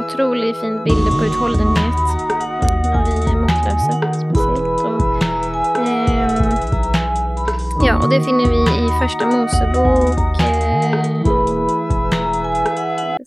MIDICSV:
0, 0, Header, 1, 7, 480
1, 0, Start_track
1, 0, Tempo, 431655
1, 995, Time_signature, 4, 2, 24, 8
1, 14652, End_track
2, 0, Start_track
2, 0, Title_t, "Vibraphone"
2, 0, Program_c, 0, 11
2, 999, Note_on_c, 0, 85, 118
2, 1912, Note_off_c, 0, 85, 0
2, 1949, Note_on_c, 0, 83, 100
2, 2290, Note_off_c, 0, 83, 0
2, 2321, Note_on_c, 0, 82, 86
2, 2657, Note_off_c, 0, 82, 0
2, 2673, Note_on_c, 0, 78, 81
2, 2871, Note_off_c, 0, 78, 0
2, 2922, Note_on_c, 0, 78, 112
2, 3257, Note_off_c, 0, 78, 0
2, 3272, Note_on_c, 0, 80, 75
2, 3371, Note_off_c, 0, 80, 0
2, 3631, Note_on_c, 0, 82, 77
2, 3830, Note_off_c, 0, 82, 0
2, 3873, Note_on_c, 0, 80, 84
2, 4325, Note_off_c, 0, 80, 0
2, 4361, Note_on_c, 0, 78, 88
2, 4555, Note_off_c, 0, 78, 0
2, 4837, Note_on_c, 0, 83, 91
2, 5751, Note_off_c, 0, 83, 0
2, 5792, Note_on_c, 0, 82, 99
2, 6132, Note_off_c, 0, 82, 0
2, 6158, Note_on_c, 0, 80, 83
2, 6495, Note_off_c, 0, 80, 0
2, 6518, Note_on_c, 0, 78, 80
2, 6714, Note_off_c, 0, 78, 0
2, 6751, Note_on_c, 0, 78, 106
2, 7091, Note_off_c, 0, 78, 0
2, 7115, Note_on_c, 0, 80, 76
2, 7213, Note_off_c, 0, 80, 0
2, 7473, Note_on_c, 0, 82, 73
2, 7671, Note_off_c, 0, 82, 0
2, 7717, Note_on_c, 0, 80, 92
2, 8167, Note_off_c, 0, 80, 0
2, 8193, Note_on_c, 0, 83, 89
2, 8645, Note_off_c, 0, 83, 0
2, 8678, Note_on_c, 0, 85, 113
2, 9592, Note_off_c, 0, 85, 0
2, 9630, Note_on_c, 0, 83, 103
2, 9971, Note_off_c, 0, 83, 0
2, 10000, Note_on_c, 0, 82, 83
2, 10336, Note_off_c, 0, 82, 0
2, 10353, Note_on_c, 0, 78, 77
2, 10551, Note_off_c, 0, 78, 0
2, 10603, Note_on_c, 0, 78, 108
2, 10938, Note_off_c, 0, 78, 0
2, 10954, Note_on_c, 0, 80, 75
2, 11053, Note_off_c, 0, 80, 0
2, 11313, Note_on_c, 0, 82, 78
2, 11510, Note_off_c, 0, 82, 0
2, 11555, Note_on_c, 0, 80, 88
2, 12006, Note_off_c, 0, 80, 0
2, 12043, Note_on_c, 0, 78, 88
2, 12236, Note_off_c, 0, 78, 0
2, 12520, Note_on_c, 0, 83, 94
2, 13433, Note_off_c, 0, 83, 0
2, 13476, Note_on_c, 0, 82, 100
2, 13814, Note_off_c, 0, 82, 0
2, 13839, Note_on_c, 0, 80, 84
2, 14176, Note_off_c, 0, 80, 0
2, 14203, Note_on_c, 0, 78, 80
2, 14396, Note_off_c, 0, 78, 0
2, 14433, Note_on_c, 0, 78, 107
2, 14652, Note_off_c, 0, 78, 0
2, 14652, End_track
3, 0, Start_track
3, 0, Title_t, "Flute section"
3, 0, Program_c, 1, 73
3, 0, Note_on_c, 1, 71, 82
3, 0, Note_on_c, 1, 76, 76
3, 0, Note_on_c, 1, 80, 74
3, 0, Note_on_c, 1, 88, 91
3, 956, Note_off_c, 1, 71, 0
3, 956, Note_off_c, 1, 76, 0
3, 956, Note_off_c, 1, 80, 0
3, 956, Note_off_c, 1, 88, 0
3, 995, Note_on_c, 1, 66, 84
3, 996, Note_on_c, 1, 75, 75
3, 996, Note_on_c, 1, 78, 77
3, 996, Note_on_c, 1, 87, 95
3, 4797, Note_off_c, 1, 66, 0
3, 4797, Note_off_c, 1, 75, 0
3, 4797, Note_off_c, 1, 78, 0
3, 4797, Note_off_c, 1, 87, 0
3, 4834, Note_on_c, 1, 80, 77
3, 4835, Note_on_c, 1, 71, 82
3, 4835, Note_on_c, 1, 76, 78
3, 4835, Note_on_c, 1, 88, 90
3, 8363, Note_off_c, 1, 88, 0
3, 8372, Note_off_c, 1, 80, 0
3, 8383, Note_off_c, 1, 76, 0
3, 8408, Note_off_c, 1, 71, 0
3, 8673, Note_on_c, 1, 66, 86
3, 8674, Note_on_c, 1, 75, 76
3, 8674, Note_on_c, 1, 78, 76
3, 8674, Note_on_c, 1, 87, 94
3, 12476, Note_off_c, 1, 66, 0
3, 12476, Note_off_c, 1, 75, 0
3, 12476, Note_off_c, 1, 78, 0
3, 12476, Note_off_c, 1, 87, 0
3, 12514, Note_on_c, 1, 71, 84
3, 12514, Note_on_c, 1, 76, 79
3, 12514, Note_on_c, 1, 80, 77
3, 12515, Note_on_c, 1, 88, 92
3, 14652, Note_off_c, 1, 71, 0
3, 14652, Note_off_c, 1, 76, 0
3, 14652, Note_off_c, 1, 80, 0
3, 14652, Note_off_c, 1, 88, 0
3, 14652, End_track
4, 0, Start_track
4, 0, Title_t, "Synth keys"
4, 0, Program_c, 2, 88
4, 0, Control_c, 2, 64, 127
4, 0, Note_on_c, 2, 52, 82
4, 0, Note_on_c, 2, 64, 74
4, 0, Note_on_c, 2, 68, 79
4, 0, Note_on_c, 2, 71, 92
4, 925, Note_off_c, 2, 52, 0
4, 942, Note_off_c, 2, 64, 0
4, 943, Note_on_c, 2, 51, 71
4, 959, Note_off_c, 2, 68, 0
4, 977, Note_off_c, 2, 71, 0
4, 979, Note_on_c, 2, 63, 62
4, 1008, Control_c, 2, 64, 0
4, 1013, Note_on_c, 2, 66, 63
4, 1048, Note_on_c, 2, 58, 73
4, 1200, Control_c, 2, 64, 127
4, 4765, Note_off_c, 2, 51, 0
4, 4782, Note_off_c, 2, 63, 0
4, 4783, Note_on_c, 2, 52, 82
4, 4800, Note_off_c, 2, 66, 0
4, 4817, Note_off_c, 2, 58, 0
4, 4818, Note_on_c, 2, 64, 74
4, 4849, Control_c, 2, 64, 0
4, 4853, Note_on_c, 2, 68, 80
4, 4888, Note_on_c, 2, 71, 96
4, 5060, Control_c, 2, 64, 127
4, 8604, Note_off_c, 2, 52, 0
4, 8622, Note_off_c, 2, 64, 0
4, 8623, Note_on_c, 2, 51, 69
4, 8640, Note_off_c, 2, 68, 0
4, 8657, Note_off_c, 2, 71, 0
4, 8658, Note_on_c, 2, 63, 63
4, 8689, Control_c, 2, 64, 0
4, 8693, Note_on_c, 2, 66, 67
4, 8728, Note_on_c, 2, 58, 78
4, 8899, Control_c, 2, 64, 127
4, 12444, Note_off_c, 2, 51, 0
4, 12462, Note_off_c, 2, 63, 0
4, 12463, Note_on_c, 2, 52, 83
4, 12479, Note_off_c, 2, 66, 0
4, 12497, Note_off_c, 2, 58, 0
4, 12498, Note_on_c, 2, 64, 75
4, 12530, Control_c, 2, 64, 0
4, 12533, Note_on_c, 2, 68, 81
4, 12567, Note_on_c, 2, 71, 90
4, 12695, Control_c, 2, 64, 127
4, 14652, Note_off_c, 2, 52, 0
4, 14652, Note_off_c, 2, 64, 0
4, 14652, Note_off_c, 2, 68, 0
4, 14652, Note_off_c, 2, 71, 0
4, 14652, End_track
5, 0, Start_track
5, 0, Title_t, "808-style bass"
5, 0, Program_c, 3, 38
5, 995, Note_on_c, 3, 39, 104
5, 1236, Note_on_c, 3, 51, 98
5, 1252, Note_off_c, 3, 39, 0
5, 1463, Note_off_c, 3, 51, 0
5, 1715, Note_on_c, 3, 39, 107
5, 2406, Note_off_c, 3, 39, 0
5, 2915, Note_on_c, 3, 39, 115
5, 3261, Note_off_c, 3, 39, 0
5, 3275, Note_on_c, 3, 39, 101
5, 3621, Note_off_c, 3, 39, 0
5, 3635, Note_on_c, 3, 39, 114
5, 4235, Note_on_c, 3, 51, 99
5, 4252, Note_off_c, 3, 39, 0
5, 4805, Note_off_c, 3, 51, 0
5, 4835, Note_on_c, 3, 28, 115
5, 5296, Note_off_c, 3, 28, 0
5, 5555, Note_on_c, 3, 28, 107
5, 6246, Note_off_c, 3, 28, 0
5, 6755, Note_on_c, 3, 28, 109
5, 7101, Note_off_c, 3, 28, 0
5, 7115, Note_on_c, 3, 28, 106
5, 7355, Note_on_c, 3, 35, 97
5, 7372, Note_off_c, 3, 28, 0
5, 7469, Note_off_c, 3, 35, 0
5, 7476, Note_on_c, 3, 35, 107
5, 8631, Note_off_c, 3, 35, 0
5, 8675, Note_on_c, 3, 39, 107
5, 8915, Note_on_c, 3, 51, 103
5, 8931, Note_off_c, 3, 39, 0
5, 9143, Note_off_c, 3, 51, 0
5, 9395, Note_on_c, 3, 39, 109
5, 10086, Note_off_c, 3, 39, 0
5, 10595, Note_on_c, 3, 39, 109
5, 10940, Note_off_c, 3, 39, 0
5, 10955, Note_on_c, 3, 39, 104
5, 11301, Note_off_c, 3, 39, 0
5, 11316, Note_on_c, 3, 39, 111
5, 11914, Note_on_c, 3, 51, 100
5, 11931, Note_off_c, 3, 39, 0
5, 12485, Note_off_c, 3, 51, 0
5, 12515, Note_on_c, 3, 28, 110
5, 12976, Note_off_c, 3, 28, 0
5, 13235, Note_on_c, 3, 28, 106
5, 14041, Note_off_c, 3, 28, 0
5, 14652, End_track
6, 0, Start_track
6, 0, Title_t, "Impact"
6, 0, Program_c, 4, 103
6, 995, Note_on_c, 4, 60, 89
6, 2915, Note_off_c, 4, 60, 0
6, 14652, End_track
7, 0, Start_track
7, 0, Title_t, "Drums"
7, 995, Note_on_c, 9, 36, 116
7, 995, Note_on_c, 9, 42, 76
7, 995, Note_on_c, 9, 49, 104
7, 1106, Note_off_c, 9, 36, 0
7, 1106, Note_off_c, 9, 42, 0
7, 1106, Note_off_c, 9, 49, 0
7, 1236, Note_on_c, 9, 42, 86
7, 1347, Note_off_c, 9, 42, 0
7, 1474, Note_on_c, 9, 42, 76
7, 1585, Note_off_c, 9, 42, 0
7, 1715, Note_on_c, 9, 36, 87
7, 1718, Note_on_c, 9, 42, 70
7, 1826, Note_off_c, 9, 36, 0
7, 1829, Note_off_c, 9, 42, 0
7, 1952, Note_on_c, 9, 42, 79
7, 1955, Note_on_c, 9, 38, 114
7, 1968, Note_on_c, 9, 26, 94
7, 2063, Note_off_c, 9, 42, 0
7, 2066, Note_off_c, 9, 38, 0
7, 2079, Note_off_c, 9, 26, 0
7, 2195, Note_on_c, 9, 42, 76
7, 2306, Note_off_c, 9, 42, 0
7, 2435, Note_on_c, 9, 42, 63
7, 2546, Note_off_c, 9, 42, 0
7, 2555, Note_on_c, 9, 37, 92
7, 2555, Note_on_c, 9, 42, 60
7, 2666, Note_off_c, 9, 37, 0
7, 2666, Note_off_c, 9, 42, 0
7, 2677, Note_on_c, 9, 42, 74
7, 2788, Note_off_c, 9, 42, 0
7, 2915, Note_on_c, 9, 36, 117
7, 2915, Note_on_c, 9, 42, 78
7, 3026, Note_off_c, 9, 36, 0
7, 3026, Note_off_c, 9, 42, 0
7, 3155, Note_on_c, 9, 42, 80
7, 3267, Note_off_c, 9, 42, 0
7, 3275, Note_on_c, 9, 36, 102
7, 3386, Note_off_c, 9, 36, 0
7, 3394, Note_on_c, 9, 42, 61
7, 3455, Note_off_c, 9, 42, 0
7, 3455, Note_on_c, 9, 42, 61
7, 3515, Note_off_c, 9, 42, 0
7, 3515, Note_on_c, 9, 42, 60
7, 3575, Note_off_c, 9, 42, 0
7, 3575, Note_on_c, 9, 42, 59
7, 3635, Note_on_c, 9, 36, 91
7, 3637, Note_off_c, 9, 42, 0
7, 3637, Note_on_c, 9, 42, 69
7, 3746, Note_off_c, 9, 36, 0
7, 3748, Note_off_c, 9, 42, 0
7, 3874, Note_on_c, 9, 38, 120
7, 3874, Note_on_c, 9, 42, 69
7, 3887, Note_on_c, 9, 26, 95
7, 3954, Note_off_c, 9, 42, 0
7, 3954, Note_on_c, 9, 42, 68
7, 3985, Note_off_c, 9, 38, 0
7, 3998, Note_off_c, 9, 26, 0
7, 4034, Note_off_c, 9, 42, 0
7, 4034, Note_on_c, 9, 42, 70
7, 4115, Note_off_c, 9, 42, 0
7, 4115, Note_on_c, 9, 42, 82
7, 4226, Note_off_c, 9, 42, 0
7, 4352, Note_on_c, 9, 42, 71
7, 4464, Note_off_c, 9, 42, 0
7, 4474, Note_on_c, 9, 37, 96
7, 4585, Note_off_c, 9, 37, 0
7, 4596, Note_on_c, 9, 42, 80
7, 4707, Note_off_c, 9, 42, 0
7, 4835, Note_on_c, 9, 36, 116
7, 4835, Note_on_c, 9, 42, 79
7, 4946, Note_off_c, 9, 36, 0
7, 4946, Note_off_c, 9, 42, 0
7, 5075, Note_on_c, 9, 42, 89
7, 5186, Note_off_c, 9, 42, 0
7, 5314, Note_on_c, 9, 42, 76
7, 5425, Note_off_c, 9, 42, 0
7, 5555, Note_on_c, 9, 36, 89
7, 5558, Note_on_c, 9, 42, 68
7, 5666, Note_off_c, 9, 36, 0
7, 5669, Note_off_c, 9, 42, 0
7, 5792, Note_on_c, 9, 42, 82
7, 5795, Note_on_c, 9, 38, 117
7, 5808, Note_on_c, 9, 26, 93
7, 5903, Note_off_c, 9, 42, 0
7, 5906, Note_off_c, 9, 38, 0
7, 5919, Note_off_c, 9, 26, 0
7, 6036, Note_on_c, 9, 42, 75
7, 6147, Note_off_c, 9, 42, 0
7, 6275, Note_on_c, 9, 42, 59
7, 6386, Note_off_c, 9, 42, 0
7, 6395, Note_on_c, 9, 37, 93
7, 6395, Note_on_c, 9, 42, 61
7, 6506, Note_off_c, 9, 37, 0
7, 6506, Note_off_c, 9, 42, 0
7, 6517, Note_on_c, 9, 42, 73
7, 6628, Note_off_c, 9, 42, 0
7, 6755, Note_on_c, 9, 36, 118
7, 6755, Note_on_c, 9, 42, 81
7, 6866, Note_off_c, 9, 36, 0
7, 6866, Note_off_c, 9, 42, 0
7, 6995, Note_on_c, 9, 42, 81
7, 7076, Note_off_c, 9, 42, 0
7, 7076, Note_on_c, 9, 42, 66
7, 7115, Note_on_c, 9, 36, 101
7, 7156, Note_off_c, 9, 42, 0
7, 7156, Note_on_c, 9, 42, 51
7, 7227, Note_off_c, 9, 36, 0
7, 7236, Note_off_c, 9, 42, 0
7, 7236, Note_on_c, 9, 42, 71
7, 7296, Note_off_c, 9, 42, 0
7, 7296, Note_on_c, 9, 42, 62
7, 7356, Note_off_c, 9, 42, 0
7, 7356, Note_on_c, 9, 42, 51
7, 7415, Note_off_c, 9, 42, 0
7, 7415, Note_on_c, 9, 42, 42
7, 7475, Note_off_c, 9, 42, 0
7, 7475, Note_on_c, 9, 36, 89
7, 7475, Note_on_c, 9, 42, 41
7, 7586, Note_off_c, 9, 42, 0
7, 7587, Note_off_c, 9, 36, 0
7, 7595, Note_on_c, 9, 42, 73
7, 7706, Note_off_c, 9, 42, 0
7, 7712, Note_on_c, 9, 42, 84
7, 7714, Note_on_c, 9, 38, 121
7, 7728, Note_on_c, 9, 26, 93
7, 7823, Note_off_c, 9, 42, 0
7, 7826, Note_off_c, 9, 38, 0
7, 7839, Note_off_c, 9, 26, 0
7, 7956, Note_on_c, 9, 42, 84
7, 8067, Note_off_c, 9, 42, 0
7, 8195, Note_on_c, 9, 42, 61
7, 8306, Note_off_c, 9, 42, 0
7, 8315, Note_on_c, 9, 37, 91
7, 8315, Note_on_c, 9, 42, 61
7, 8426, Note_off_c, 9, 37, 0
7, 8427, Note_off_c, 9, 42, 0
7, 8436, Note_on_c, 9, 46, 54
7, 8548, Note_off_c, 9, 46, 0
7, 8675, Note_on_c, 9, 36, 118
7, 8675, Note_on_c, 9, 42, 80
7, 8786, Note_off_c, 9, 36, 0
7, 8786, Note_off_c, 9, 42, 0
7, 8915, Note_on_c, 9, 42, 88
7, 9027, Note_off_c, 9, 42, 0
7, 9154, Note_on_c, 9, 42, 75
7, 9265, Note_off_c, 9, 42, 0
7, 9395, Note_on_c, 9, 36, 87
7, 9398, Note_on_c, 9, 42, 66
7, 9506, Note_off_c, 9, 36, 0
7, 9509, Note_off_c, 9, 42, 0
7, 9633, Note_on_c, 9, 42, 83
7, 9635, Note_on_c, 9, 38, 116
7, 9649, Note_on_c, 9, 26, 93
7, 9744, Note_off_c, 9, 42, 0
7, 9747, Note_off_c, 9, 38, 0
7, 9760, Note_off_c, 9, 26, 0
7, 9876, Note_on_c, 9, 42, 74
7, 9987, Note_off_c, 9, 42, 0
7, 10115, Note_on_c, 9, 42, 59
7, 10226, Note_off_c, 9, 42, 0
7, 10235, Note_on_c, 9, 37, 90
7, 10235, Note_on_c, 9, 42, 63
7, 10346, Note_off_c, 9, 37, 0
7, 10347, Note_off_c, 9, 42, 0
7, 10356, Note_on_c, 9, 42, 69
7, 10468, Note_off_c, 9, 42, 0
7, 10595, Note_on_c, 9, 36, 110
7, 10595, Note_on_c, 9, 42, 78
7, 10706, Note_off_c, 9, 36, 0
7, 10706, Note_off_c, 9, 42, 0
7, 10835, Note_on_c, 9, 42, 80
7, 10946, Note_off_c, 9, 42, 0
7, 10955, Note_on_c, 9, 36, 105
7, 11067, Note_off_c, 9, 36, 0
7, 11076, Note_on_c, 9, 42, 59
7, 11135, Note_off_c, 9, 42, 0
7, 11135, Note_on_c, 9, 42, 61
7, 11196, Note_off_c, 9, 42, 0
7, 11196, Note_on_c, 9, 42, 59
7, 11255, Note_off_c, 9, 42, 0
7, 11255, Note_on_c, 9, 42, 59
7, 11316, Note_on_c, 9, 36, 86
7, 11319, Note_off_c, 9, 42, 0
7, 11319, Note_on_c, 9, 42, 69
7, 11427, Note_off_c, 9, 36, 0
7, 11430, Note_off_c, 9, 42, 0
7, 11555, Note_on_c, 9, 38, 116
7, 11555, Note_on_c, 9, 42, 70
7, 11568, Note_on_c, 9, 26, 90
7, 11635, Note_off_c, 9, 42, 0
7, 11635, Note_on_c, 9, 42, 70
7, 11666, Note_off_c, 9, 38, 0
7, 11680, Note_off_c, 9, 26, 0
7, 11715, Note_off_c, 9, 42, 0
7, 11715, Note_on_c, 9, 42, 70
7, 11796, Note_off_c, 9, 42, 0
7, 11796, Note_on_c, 9, 42, 84
7, 11907, Note_off_c, 9, 42, 0
7, 12033, Note_on_c, 9, 42, 71
7, 12145, Note_off_c, 9, 42, 0
7, 12155, Note_on_c, 9, 37, 92
7, 12266, Note_off_c, 9, 37, 0
7, 12277, Note_on_c, 9, 42, 78
7, 12388, Note_off_c, 9, 42, 0
7, 12515, Note_on_c, 9, 36, 115
7, 12515, Note_on_c, 9, 42, 77
7, 12626, Note_off_c, 9, 36, 0
7, 12626, Note_off_c, 9, 42, 0
7, 12756, Note_on_c, 9, 42, 87
7, 12867, Note_off_c, 9, 42, 0
7, 12995, Note_on_c, 9, 42, 74
7, 13106, Note_off_c, 9, 42, 0
7, 13235, Note_on_c, 9, 36, 91
7, 13238, Note_on_c, 9, 42, 69
7, 13346, Note_off_c, 9, 36, 0
7, 13349, Note_off_c, 9, 42, 0
7, 13472, Note_on_c, 9, 42, 83
7, 13475, Note_on_c, 9, 38, 115
7, 13488, Note_on_c, 9, 26, 91
7, 13583, Note_off_c, 9, 42, 0
7, 13586, Note_off_c, 9, 38, 0
7, 13599, Note_off_c, 9, 26, 0
7, 13716, Note_on_c, 9, 42, 77
7, 13827, Note_off_c, 9, 42, 0
7, 13955, Note_on_c, 9, 42, 60
7, 14066, Note_off_c, 9, 42, 0
7, 14075, Note_on_c, 9, 37, 92
7, 14075, Note_on_c, 9, 42, 60
7, 14186, Note_off_c, 9, 37, 0
7, 14186, Note_off_c, 9, 42, 0
7, 14197, Note_on_c, 9, 42, 70
7, 14308, Note_off_c, 9, 42, 0
7, 14435, Note_on_c, 9, 42, 78
7, 14546, Note_off_c, 9, 42, 0
7, 14652, End_track
0, 0, End_of_file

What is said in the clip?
utrolig fint bilde på utholdenhet Mm. når vi er motløse, spesielt. Og, um, ja, og det finner vi i Første Mosebok uh, Skal vi